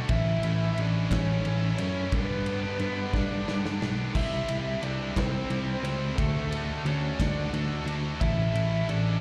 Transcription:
0.09 0.35 A1 loud
0.09 0.78 A2 medium
0.09 0.77 E3 medium
0.09 0.46 A3 medium
0.09 0.44 C#4 loud
0.09 0.73 E4 medium
0.09 0.43 E4 loud
0.09 0.79 E5 loud
0.09 kick loud
0.09 ride loud
0.43 0.69 A1 medium
0.43 0.79 C#4 medium
0.43 0.80 E4 medium
0.43 ride medium
0.47 0.78 A3 medium
0.78 1.04 A1 medium
0.78 1.45 E3 medium
0.78 1.13 A3 medium
0.78 1.12 C#4 medium
0.78 1.10 D4 medium
0.78 1.11 E4 medium
0.78 1.10 D5 medium
0.78 ride medium
1.11 1.37 A1 loud
1.11 1.46 A3 medium
1.11 1.75 C#4 medium
1.11 1.46 C#4 medium
1.11 1.48 E4 medium
1.11 1.79 C#5 medium
1.11 kick medium
1.11 snare loud
1.11 ride loud
1.45 1.71 A1 medium
1.45 2.11 E3 medium
1.45 1.81 A3 medium
1.45 1.80 C#4 medium
1.45 1.79 E4 medium
1.45 ride medium
1.78 2.05 F#2 medium
1.78 2.12 A3 medium
1.78 2.11 C#4 medium
1.78 2.12 C#4 medium
1.78 2.11 E4 medium
1.78 2.14 C#5 loud
1.78 ride medium
2.12 2.64 G2 medium
2.12 2.81 G2 medium
2.12 2.78 D3 loud
2.12 2.48 G3 loud
2.12 2.46 B3 loud
2.12 2.77 B3 medium
2.12 2.45 D4 loud
2.12 2.80 B4 loud
2.12 kick loud
2.12 ride medium
2.46 2.80 G3 medium
2.46 2.80 B3 medium
2.46 2.81 D4 medium
2.46 ride medium
2.79 3.06 G2 medium
2.79 3.46 D3 medium
2.79 3.15 G3 medium
2.79 3.14 B3 medium
2.79 3.13 B3 medium
2.79 3.12 D4 medium
2.79 3.14 B4 medium
2.79 ride medium
3.13 3.39 G2 loud
3.13 3.47 G3 medium
3.13 3.47 B3 medium
3.13 3.48 D4 medium
3.13 3.87 D4 medium
3.13 3.87 D5 medium
3.13 kick medium
3.13 snare medium
3.47 3.74 G2 medium
3.47 4.13 D3 medium
3.47 3.82 G3 medium
3.47 3.80 B3 medium
3.47 3.79 D4 medium
3.47 snare medium
3.65 snare medium
3.80 4.08 B1 medium
3.80 4.13 G3 medium
3.80 4.14 B3 medium
3.80 4.13 D4 medium
3.80 snare loud
4.14 4.41 C2 loud
4.14 4.81 C3 loud
4.14 4.50 G3 loud
4.14 4.49 C4 loud
4.14 4.49 E4 loud
4.14 4.80 E4 medium
4.14 4.86 E5 loud
4.14 kick loud
4.14 crash loud
4.48 4.75 C2 medium
4.48 4.83 G3 medium
4.48 4.83 C4 medium
4.48 4.85 E4 medium
4.48 ride medium
4.82 5.09 C2 medium
4.82 5.49 C3 medium
4.82 5.17 G3 medium
4.82 5.17 C4 medium
4.82 5.14 D4 medium
4.82 5.16 E4 medium
4.82 5.17 D5 medium
4.82 ride medium
5.16 5.42 C2 medium
5.16 5.50 G3 medium
5.16 5.81 C4 medium
5.16 5.51 C4 medium
5.16 5.52 E4 medium
5.16 5.81 C5 medium
5.16 kick medium
5.16 snare loud
5.16 ride loud
5.49 5.76 C2 medium
5.49 6.16 C3 medium
5.49 5.84 G3 medium
5.49 5.83 C4 medium
5.49 5.83 E4 medium
5.49 ride medium
5.83 6.09 C#2 medium
5.83 6.17 G3 medium
5.83 6.16 C4 medium
5.83 6.17 C4 medium
5.83 6.17 E4 medium
5.83 6.16 C5 medium
5.83 ride medium
6.15 6.70 D2 loud
6.15 6.85 D3 medium
6.15 6.81 A3 medium
6.15 6.84 A3 loud
6.15 6.51 D4 loud
6.15 6.51 F#4 loud
6.15 6.80 A4 medium
6.15 6.50 A4 loud
6.15 kick loud
6.15 ride loud
6.50 6.84 D4 medium
6.50 6.85 F#4 medium
6.50 6.86 A4 medium
6.50 ride medium
6.84 7.11 D2 loud
6.84 7.52 A3 medium
6.84 7.18 C#4 medium
6.84 7.20 D4 medium
6.84 7.19 F#4 medium
6.84 7.19 A4 medium
6.84 7.21 C#5 medium
6.84 ride medium
7.19 7.46 D2 loud
7.19 7.52 D4 medium
7.19 7.93 D4 medium
7.19 7.54 F#4 medium
7.19 7.55 A4 medium
7.19 7.93 D5 loud
7.19 kick medium
7.19 snare loud
7.19 ride loud
7.53 7.79 D2 medium
7.53 8.21 A3 medium
7.53 7.88 D4 medium
7.53 7.86 F#4 medium
7.53 7.85 A4 medium
7.53 ride medium
7.86 8.12 D2 medium
7.86 8.20 D4 medium
7.86 8.19 F#4 medium
7.86 8.23 A4 medium
7.86 ride medium
8.20 8.47 A1 medium
8.20 9.21 A2 medium
8.20 9.21 E3 loud
8.20 8.56 A3 medium
8.20 8.55 C#4 loud
8.20 8.85 E4 medium
8.20 8.55 E4 loud
8.20 8.53 A4 loud
8.20 8.85 E5 loud
8.20 kick loud
8.20 ride loud
8.54 8.81 A1 medium
8.54 8.87 A3 medium
8.54 8.88 C#4 medium
8.54 8.89 E4 medium
8.54 8.90 A4 medium
8.54 ride medium
8.88 9.15 A1 medium
8.88 9.21 A3 medium
8.88 9.21 C#4 medium
8.88 9.20 D4 medium
8.88 9.21 E4 medium
8.88 9.21 A4 medium
8.88 9.19 D5 medium
8.88 ride medium

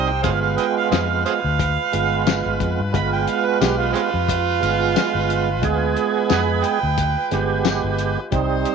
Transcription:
0.00 0.26 C2 loud
0.00 0.11 G3 medium
0.00 0.11 C4 medium
0.00 0.12 D#4 medium
0.00 0.22 D#4 medium
0.00 0.22 G4 medium
0.00 0.22 C5 loud
0.00 0.11 D#5 loud
0.09 0.22 G5 loud
0.23 0.56 G1 medium
0.23 1.40 G#3 medium
0.23 8.29 G#3 medium
0.23 1.41 B3 medium
0.23 8.29 F4 medium
0.23 1.41 F4 medium
0.23 0.31 G#4 medium
0.23 8.29 B4 medium
0.23 0.31 C5 medium
0.23 0.41 F5 medium
0.23 kick loud
0.23 closed hi-hat medium
0.42 0.57 F5 medium
0.57 0.66 B4 medium
0.57 0.65 D#5 medium
0.57 0.75 G5 medium
0.57 closed hi-hat medium
0.77 0.91 F5 medium
0.91 1.24 F2 loud
0.91 0.99 G#4 medium
0.91 0.99 C5 medium
0.91 1.24 F5 medium
0.91 snare loud
0.91 closed hi-hat medium
0.91 tambourine loud
1.25 1.32 G#4 medium
1.25 1.32 C5 medium
1.25 2.56 F5 loud
1.25 closed hi-hat medium
1.44 1.76 D2 medium
1.59 kick medium
1.59 closed hi-hat medium
1.92 2.43 G1 medium
1.92 2.81 G#3 medium
1.92 2.81 B3 medium
1.92 2.82 F4 medium
1.92 closed hi-hat medium
2.27 snare loud
2.27 closed hi-hat medium
2.27 tambourine loud
2.46 2.60 G1 medium
2.60 2.78 F2 medium
2.60 kick medium
2.60 closed hi-hat medium
2.80 2.93 G2 medium
2.93 3.26 G1 loud
2.93 4.10 G#3 medium
2.93 4.10 B3 medium
2.93 4.11 F4 medium
2.93 3.12 B5 medium
2.93 kick loud
2.93 closed hi-hat medium
3.13 3.29 G5 medium
3.28 3.47 F5 medium
3.28 closed hi-hat medium
3.46 3.60 B4 medium
3.61 3.93 B1 medium
3.61 3.77 G4 medium
3.61 snare medium
3.61 closed hi-hat medium
3.61 tambourine loud
3.78 3.92 F4 medium
3.93 4.01 G#3 medium
3.93 3.99 C4 medium
3.93 5.92 F4 loud
3.93 closed hi-hat medium
4.14 4.59 F2 medium
4.29 kick medium
4.29 closed hi-hat medium
4.60 4.94 G1 medium
4.60 5.49 G#3 medium
4.60 5.50 B3 medium
4.60 5.50 F4 medium
4.60 closed hi-hat medium
4.96 snare loud
4.96 closed hi-hat medium
4.96 tambourine loud
5.15 5.63 G1 medium
5.30 closed hi-hat medium
5.62 5.95 D2 loud
5.62 6.79 G#3 medium
5.62 6.79 B3 medium
5.62 6.80 G#4 loud
5.62 kick loud
5.62 closed hi-hat medium
5.96 closed hi-hat medium
6.30 6.62 F2 loud
6.30 6.41 F#5 medium
6.30 6.40 G#5 medium
6.30 6.66 B5 loud
6.30 snare loud
6.30 closed hi-hat medium
6.30 tambourine loud
6.64 7.30 G5 loud
6.64 closed hi-hat medium
6.83 7.15 D2 medium
6.98 kick medium
6.98 closed hi-hat medium
7.31 7.81 G1 medium
7.31 8.19 G#3 medium
7.31 8.19 B3 medium
7.31 8.20 G4 medium
7.31 snare soft
7.31 closed hi-hat medium
7.65 snare loud
7.65 closed hi-hat medium
7.65 tambourine loud
7.84 8.16 G1 medium
7.98 closed hi-hat medium
8.31 8.64 C2 medium
8.31 8.74 G3 medium
8.31 8.74 C4 medium
8.31 8.74 D#4 loud
8.31 8.74 D#4 medium
8.31 8.74 C5 loud
8.31 kick loud
8.31 closed hi-hat medium
8.65 closed hi-hat medium

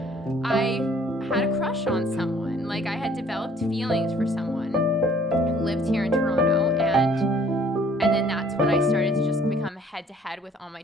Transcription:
0.00 0.20 E2 soft
0.00 0.27 E3 soft
0.00 0.22 C4 soft
0.00 0.23 E4 soft
0.00 0.27 A4 soft
0.00 0.27 C5 soft
0.00 0.27 D5 medium
0.00 0.27 E5 soft
0.00 0.27 G5 medium
0.00 0.28 A5 medium
0.26 1.85 C3 soft
0.50 1.34 G3 soft
0.50 1.30 G4 medium
0.50 1.35 E5 medium
0.79 1.85 C4 soft
1.08 1.87 E4 soft
1.31 1.85 G4 soft
1.31 1.83 D5 medium
1.35 1.87 G3 soft
1.87 3.57 A2 soft
1.87 2.99 E4 soft
1.87 2.99 G4 soft
1.87 2.97 C5 medium
2.17 2.71 E3 soft
2.45 3.02 C4 soft
2.72 3.58 E3 soft
3.03 3.59 C4 soft
3.03 3.30 G5 soft
3.32 3.59 E5 soft
3.61 5.28 A2 soft
3.89 4.74 E3 soft
3.89 4.72 C5 soft
3.89 4.78 E5 medium
4.18 5.29 A3 soft
4.48 5.57 C4 soft
4.74 5.59 E3 soft
4.74 5.04 D5 medium
5.03 5.31 C5 medium
5.31 6.90 E2 medium
5.31 6.09 C5 soft
5.31 6.16 E5 medium
5.60 6.39 E3 soft
5.88 6.91 A3 soft
6.12 6.91 C4 soft
6.12 6.40 C5 medium
6.38 6.92 E3 medium
6.38 6.80 D5 medium
6.80 6.92 E5 medium
6.94 8.55 C3 medium
6.94 8.00 E5 medium
6.94 8.07 G5 loud
7.21 8.02 G3 medium
7.48 8.55 E4 soft
7.75 8.56 G4 medium
8.02 8.57 G3 medium
8.02 8.60 E5 loud
8.59 9.14 D3 medium
8.59 8.72 F4 medium
8.59 8.65 D5 medium
8.66 8.72 E5 medium
8.73 9.68 F4 medium
8.73 9.68 D5 medium
8.87 9.42 A3 soft
9.15 9.68 D3 soft
9.44 9.68 A3 soft

